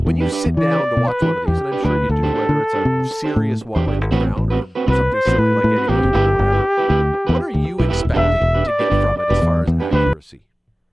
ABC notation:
X:1
M:4/4
L:1/16
Q:"Swing 16ths" 1/4=119
K:Ador
V:1 name="Flugelhorn"
z4 d4 B3 G3 B2 | A12 z4 | z6 B2 c2 B4 G2- | G12- G2 z2 |
e4 d4 d4 z2 B2 |]
V:2 name="Clean electric guitar"
z [DGB] [DGB] z2 [DGB] z3 [DGB] z3 [DGB] [DGd] z | z [DGc] [DGc] z2 [DGc] z3 [DGc] z3 [DGc] [DGd] z | [CFB] z2 [CFB] z [CFB] [CFB] z2 [CFB] z3 [CFB] [CFB]2 | [EGB] z2 [EGB] z [EGB] [EGB] z2 [EGB] z3 [EGB] [EGB] z |
[DGB] z2 [DGB] z [DGB] [DGB] z2 [DGB] z3 [DGB] [DGc] z |]
V:3 name="Fingered electric bass" clef=bass
E,,2 z E,, E,2 z B,, z E, z E,, z2 D,,2 | D,,2 z D, z2 C,2 z2 A,,2 z E,, G,,, ^G,,, | A,,,2 A,,,2 z2 C,,2 z A,,, A,,2 A,, z A,,, F,,, | G,,,2 G,,,2 z2 D,,2 z E,, z D,, z B,,, E,,, ^D,,, |
E,,,2 E,,,2 z2 G,,,2 z E,,, E,,2 E,, z D,, ^C,, |]